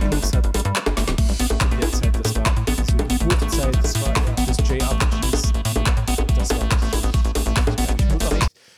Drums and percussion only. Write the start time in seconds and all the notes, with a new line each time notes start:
0.01 closed hi-hat
0.12 open hi-hat, high bongo
0.22 closed hi-hat
0.33 kick, closed hi-hat
0.44 closed hi-hat
0.54 open hi-hat, high bongo
0.60 closed hi-hat
0.65 closed hi-hat
0.76 clap, closed hi-hat
0.86 snare, closed hi-hat, high bongo
0.97 snare, open hi-hat
1.08 snare, closed hi-hat
1.18 kick, closed hi-hat, crash
1.29 closed hi-hat
1.39 open hi-hat
1.50 closed hi-hat, high bongo
1.61 kick, clap, closed hi-hat
1.71 closed hi-hat
1.82 open hi-hat, high bongo
1.93 closed hi-hat
2.03 kick, closed hi-hat
2.14 closed hi-hat
2.25 open hi-hat, high bongo
2.35 closed hi-hat
2.46 kick, clap, closed hi-hat
2.57 closed hi-hat
2.67 open hi-hat, high bongo
2.78 closed hi-hat
2.88 kick, closed hi-hat
2.99 closed hi-hat, high bongo
3.10 open hi-hat
3.20 closed hi-hat
3.31 kick, clap, closed hi-hat
3.42 closed hi-hat, high bongo
3.52 open hi-hat
3.63 closed hi-hat
3.74 kick, closed hi-hat
3.84 closed hi-hat, high bongo
3.95 open hi-hat
4.05 closed hi-hat
4.16 kick, clap, open hi-hat, high bongo
4.27 closed hi-hat
4.37 open hi-hat
4.48 closed hi-hat
4.59 kick, closed hi-hat, high bongo
4.69 closed hi-hat
4.80 open hi-hat
4.91 closed hi-hat
5.01 kick, clap, closed hi-hat, high bongo
5.12 closed hi-hat
5.22 open hi-hat
5.33 closed hi-hat, high bongo
5.44 kick, closed hi-hat
5.54 closed hi-hat
5.65 open hi-hat
5.76 closed hi-hat, high bongo
5.86 kick, clap, closed hi-hat
5.97 closed hi-hat
6.08 open hi-hat
6.18 closed hi-hat, high bongo
6.29 kick, closed hi-hat
6.39 closed hi-hat
6.50 open hi-hat, high bongo
6.61 closed hi-hat
6.71 kick, clap, closed hi-hat
6.82 closed hi-hat
6.93 open hi-hat, high bongo
7.03 closed hi-hat
7.14 kick, closed hi-hat
7.25 closed hi-hat
7.35 open hi-hat, high bongo
7.46 closed hi-hat
7.57 kick, clap, open hi-hat
7.67 closed hi-hat, high bongo
7.78 open hi-hat
7.88 closed hi-hat
7.99 kick, closed hi-hat
8.10 closed hi-hat
8.20 open hi-hat
8.31 closed hi-hat, high bongo
8.42 kick, clap, closed hi-hat